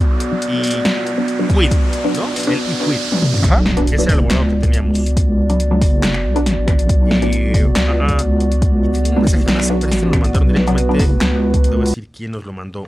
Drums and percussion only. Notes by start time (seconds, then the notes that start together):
0.20 closed hi-hat
0.42 closed hi-hat
0.64 closed hi-hat, open hi-hat
0.71 closed hi-hat
0.85 snare, closed hi-hat
1.07 closed hi-hat
1.28 closed hi-hat
1.50 kick, closed hi-hat
1.71 kick, closed hi-hat
1.93 closed hi-hat
2.15 closed hi-hat
2.36 closed hi-hat, open hi-hat
2.43 closed hi-hat
3.12 high tom
3.22 mid tom
3.34 mid tom
3.44 kick, closed hi-hat
3.66 snare
3.77 closed hi-hat
3.87 closed hi-hat
4.09 kick, open hi-hat
4.30 snare, clap, closed hi-hat
4.63 kick, closed hi-hat
4.74 closed hi-hat
4.95 closed hi-hat
5.06 closed hi-hat
5.17 kick, closed hi-hat
5.50 closed hi-hat
5.60 closed hi-hat
5.81 kick, open hi-hat
6.03 snare, clap, closed hi-hat
6.14 finger snap
6.36 closed hi-hat
6.46 snare, closed hi-hat
6.68 finger snap, kick, closed hi-hat
6.79 closed hi-hat
6.89 kick, closed hi-hat
7.11 snare
7.22 closed hi-hat
7.33 closed hi-hat
7.54 kick, open hi-hat
7.76 snare, clap, closed hi-hat
8.08 kick, closed hi-hat
8.19 closed hi-hat
8.40 closed hi-hat
8.52 closed hi-hat
8.62 kick, closed hi-hat
8.95 closed hi-hat
9.05 closed hi-hat
9.27 kick, open hi-hat
9.48 snare, clap, closed hi-hat
9.60 finger snap
9.81 closed hi-hat
9.92 snare, closed hi-hat
10.13 finger snap, kick, closed hi-hat
10.24 closed hi-hat
10.35 kick, closed hi-hat
10.56 snare
10.67 closed hi-hat
10.78 closed hi-hat
10.99 kick, open hi-hat
11.21 snare, clap, closed hi-hat
11.54 kick, closed hi-hat
11.64 closed hi-hat
11.86 closed hi-hat